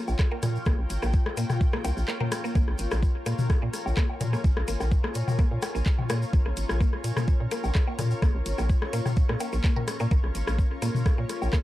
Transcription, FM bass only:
0.08 0.15 A#1 loud
0.43 0.58 A#2 loud
0.66 0.74 A#1 medium
0.79 0.86 A#1 loud
0.90 0.98 G#1 medium
1.02 1.17 A#1 loud
1.37 1.45 A#2 medium
1.84 1.92 C2 loud
1.97 2.04 A#1 loud
2.55 2.63 A#1 medium
2.68 2.75 A#1 loud
2.79 2.87 G#1 medium
2.91 3.06 A#1 loud
3.26 3.34 A#2 medium
3.62 3.69 A#2 medium
3.86 3.93 A#1 loud
4.21 4.36 A#2 loud
4.44 4.52 A#1 loud
4.57 4.64 A#1 loud
4.68 4.76 G#1 medium
4.80 4.95 A#1 loud
5.15 5.23 A#2 medium
5.51 5.58 A#2 medium
5.75 5.82 A#1 loud
6.10 6.25 A#2 loud
6.33 6.41 A#1 loud
6.46 6.53 A#1 loud
6.57 6.65 G#1 medium
6.69 6.84 A#1 loud
7.04 7.12 A#2 medium
7.40 7.47 A#2 medium
7.64 7.71 A#1 loud
7.99 8.14 A#2 loud
8.22 8.30 A#1 loud
8.35 8.42 A#1 loud
8.46 8.54 G#1 medium
8.58 8.73 A#1 loud
8.93 9.01 A#2 medium
9.29 9.36 A#2 medium
9.53 9.60 A#1 loud
10.00 10.07 A#2 loud
10.11 10.19 A#1 medium
10.24 10.31 A#1 loud
10.35 10.43 G#1 medium
10.47 10.62 A#1 medium
10.82 10.90 A#2 medium
11.18 11.25 A#2 medium
11.42 11.49 A#1 loud

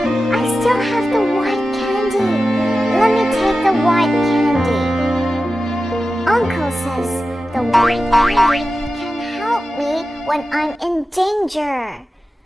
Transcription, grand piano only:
0.04 2.14 A#2 medium
0.40 0.97 C4 soft
0.75 1.32 G4 soft
1.11 1.68 C5 soft
1.46 2.04 G4 medium
1.82 2.19 C4 soft
2.19 3.69 A2 medium
2.57 3.18 D#4 soft
2.95 3.57 F4 medium
3.33 3.73 C5 soft
3.73 4.53 A#2 medium
4.13 4.51 F4 soft
4.13 4.51 A#4 soft
4.55 6.39 F2 medium
4.98 5.73 D4 soft
5.44 6.22 F4 soft
5.92 6.43 A#4 soft
6.43 7.51 F2 soft
6.97 7.50 F4 soft
6.97 7.50 A4 soft
7.54 10.75 A#2 soft
7.62 10.75 A#3 soft
7.69 10.75 D4 soft
7.75 10.75 F4 soft
7.82 10.75 A#4 soft
7.90 10.75 F5 soft

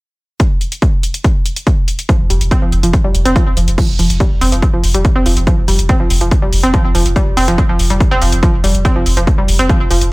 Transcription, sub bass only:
2.20 2.29 F1 medium
2.30 2.40 F1 loud
2.41 2.51 F1 medium
2.62 2.72 F1 medium
2.72 2.83 F1 loud
2.83 2.93 F1 medium
3.04 3.14 F1 medium
3.15 3.25 F1 loud
3.25 3.35 F1 medium
3.47 3.56 F1 medium
3.57 3.67 F1 loud
3.68 3.78 F1 medium
3.89 3.98 F1 medium
3.99 4.09 F1 loud
4.10 4.20 F1 medium
4.31 4.41 F1 medium
4.41 4.52 F1 loud
4.52 4.62 F1 medium
4.73 4.83 F1 medium
4.84 4.94 F1 loud
4.94 5.04 F1 medium
5.16 5.25 F1 medium
5.26 5.36 F1 loud
5.37 5.47 F1 medium
5.58 5.67 F1 medium
5.68 5.78 F1 loud
5.79 5.89 F1 medium
6.00 6.10 F1 medium
6.10 6.21 F1 loud
6.21 6.31 F1 medium
6.42 6.52 F1 medium
6.53 6.63 F1 loud
6.63 6.73 F1 medium
6.85 6.94 F1 medium
6.95 7.05 F1 loud
7.06 7.16 F1 medium
7.27 7.36 F1 medium
7.37 7.47 F1 loud
7.48 7.58 F1 medium
7.69 7.79 F1 medium
7.79 7.90 F1 loud
7.90 8.00 F1 medium
8.11 8.21 F1 medium
8.22 8.32 F1 loud
8.32 8.43 F1 medium
8.54 8.63 F1 medium
8.64 8.74 F1 loud
8.75 8.85 F1 medium
8.96 9.05 F1 medium
9.06 9.16 F1 loud
9.17 9.27 F1 medium
9.38 9.48 F1 medium
9.48 9.59 F1 loud
9.59 9.69 F1 medium
9.80 9.90 F1 medium
9.91 10.01 F1 loud
10.02 10.12 F1 medium

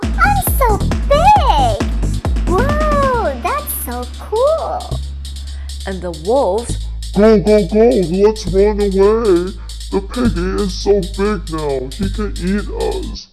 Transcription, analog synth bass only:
0.25 0.40 E1 medium
0.69 0.77 B1 loud
0.80 0.96 E1 loud
1.14 1.29 E1 medium
1.58 1.74 G#1 loud
2.03 2.18 G#1 medium
2.47 2.55 G#1 loud
2.58 2.74 G#1 medium
2.92 3.07 G#1 medium
3.14 4.89 C#2 medium
4.91 6.67 C#2 medium
6.69 8.45 A1 medium
8.47 10.23 A1 medium
10.25 12.00 G#1 medium
12.03 13.17 G#1 medium

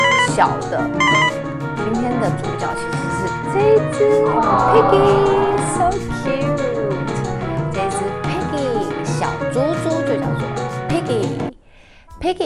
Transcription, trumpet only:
0.00 0.13 C#5 loud
0.12 0.30 B4 medium
0.28 0.44 A#4 medium
0.44 0.63 G#4 medium
0.61 0.77 F#4 medium
0.78 0.85 A#4 medium
0.95 1.10 D5 medium
1.11 1.29 D#5 loud
1.28 1.44 C#5 medium
1.44 1.52 C#5 medium
1.62 1.77 A#4 medium
1.77 1.95 G#4 medium
1.94 2.13 F#4 medium
2.11 2.30 F4 medium
2.29 2.46 F#4 medium
2.44 2.60 G#4 medium
2.61 3.39 A#4 medium
3.44 3.62 A#4 medium
3.60 3.78 C#5 medium
3.77 3.94 D#5 loud
3.92 4.09 C#5 loud
4.10 4.25 C#5 medium
4.26 4.33 A#4 medium
4.43 4.61 G#4 medium
4.59 4.78 B4 medium
4.76 5.11 C#5 loud
5.10 5.25 B4 medium
5.26 5.78 G#4 loud
6.09 6.24 A#4 medium
6.26 6.33 C#5 medium
6.41 6.57 D5 medium
6.58 6.66 C#5 medium
6.75 6.92 C#5 medium
6.91 7.09 A#4 medium
7.08 7.26 G#4 medium
7.25 7.43 F#4 medium
7.42 7.74 E4 medium
7.75 7.90 G4 medium
7.92 8.70 G#4 medium
8.74 9.08 G#4 medium
9.07 9.22 B4 medium
9.23 9.39 A#4 medium
9.40 9.48 C#5 medium
9.57 9.88 D#5 medium
9.91 10.25 C#5 medium
10.24 10.41 A#4 medium
10.40 10.58 G#4 medium
10.57 11.23 F#4 medium

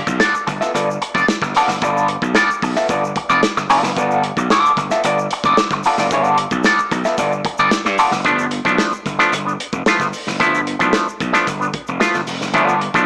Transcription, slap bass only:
0.07 0.19 B1 loud
0.34 muted slap bass stroke soft
0.47 0.59 G1 medium
0.74 0.97 G1 medium
1.15 1.26 F1 medium
1.28 muted slap bass stroke soft
1.42 1.53 G1 medium
1.67 1.79 F#1 medium
1.82 2.16 G1 loud
2.22 2.33 B1 loud
2.49 muted slap bass stroke medium
2.62 2.74 B1 loud
2.89 3.12 G1 loud
3.30 3.41 F1 loud
3.57 3.68 G1 medium
3.70 3.81 F1 medium
3.83 3.94 F#1 loud
3.97 4.30 G1 loud
4.37 4.48 B1 loud
4.64 muted slap bass stroke soft
4.77 4.88 G1 medium
5.04 5.26 G1 loud
5.44 5.55 F1 loud
5.58 muted slap bass stroke medium
5.71 5.82 G1 medium
5.98 6.09 F#1 medium
6.11 6.45 G1 medium
6.51 6.63 B1 loud
6.78 muted slap bass stroke medium
6.91 7.03 B1 medium
7.18 7.41 G1 medium
7.59 7.70 G1 medium
7.85 7.96 G2 medium
8.12 8.23 F#1 medium
8.25 8.59 G1 loud
8.65 8.77 B1 loud
8.93 muted slap bass stroke medium
9.06 9.17 G1 medium
9.32 9.55 G1 medium
9.73 9.84 F1 medium
9.87 muted slap bass stroke medium
10.00 10.11 G1 medium
10.27 10.38 F#1 loud
10.40 10.74 G1 loud
10.80 10.92 B1 loud
11.08 muted slap bass stroke soft
11.21 11.32 B1 medium
11.47 11.70 G1 loud
11.88 11.99 F1 loud
12.15 12.26 G1 medium
12.28 12.39 F1 medium
12.42 12.52 F#1 loud
12.54 12.88 G1 loud
12.94 13.05 B1 loud

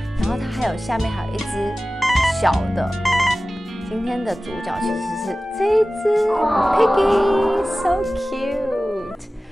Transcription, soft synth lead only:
1.41 1.75 G#5 loud
1.78 2.13 F#5 medium
2.16 2.55 E5 medium
2.54 4.08 F5 medium
4.49 5.29 A5 loud
5.27 5.58 G5 medium
5.58 5.67 G5 medium
5.65 6.43 F5 medium
6.42 6.82 D5 medium
6.80 7.17 C5 medium
7.18 8.73 C5 loud
8.72 9.12 D5 medium
9.11 9.15 E5 loud

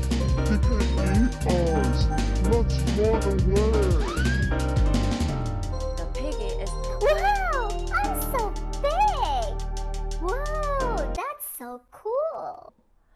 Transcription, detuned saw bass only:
0.03 0.44 C2 medium
0.46 1.13 C2 medium
1.41 2.02 C2 medium
2.01 2.37 G1 medium
2.35 2.51 A#1 medium
2.53 2.77 C2 loud
2.79 3.20 C2 medium
3.22 3.89 C2 medium
4.17 4.78 C2 medium
4.77 5.10 G1 medium
5.20 5.28 D#2 medium
5.29 10.79 D#1 medium
10.80 11.16 F1 medium

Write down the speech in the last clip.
He can eat us. Let's run away. The piggy is whoa! I'm so big! Whoa, that's so cool.